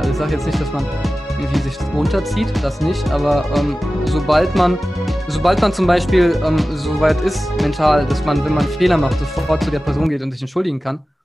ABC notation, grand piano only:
X:1
M:4/4
L:1/8
Q:1/4=119
K:G#m
V:1 name="Grand piano"
[C,G,CEG]6- [C,G,CEG] [G,,G,CEG] | [G,,B,DGB]6- [G,,B,DGB] [F,B,DGB] | [F,B,CF]6- [F,B,CF] [F,B,CF] | [G,,B,DGB]6- [G,,B,DGB] [B,DGB] |
[C,G,CEG]6- [C,G,CEG] [G,,G,CEG] |]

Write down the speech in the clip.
Also ich sage jetzt nicht, dass man irgendwie sich runterzieht, das nicht, aber ähm, sobald man, sobald man zum Beispiel ähm, so weit ist, mental, dass man, wenn man Fehler macht, sofort zu der Person geht und sich entschuldigen kann,